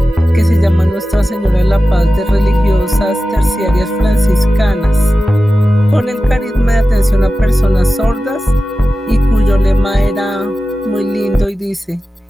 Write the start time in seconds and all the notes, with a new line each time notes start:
Already playing: E4 G#4 B4 C#5
0.17 E2
1.13 G#1 G#3 D#4 B4 A#5
1.44 G#1
2.28 G#1
2.92 F#1
3.36 G#1
3.68 G#1 G#4
4.00 G#1
4.83 G#1
5.27 G#2
6.23 F#1 C#4 F#4
6.55 F#1
7.39 F#1
8.03 E1
8.47 F#1
8.79 F#1
9.10 F#1
9.94 F#1
11.34 E1 C#4 E4 G#4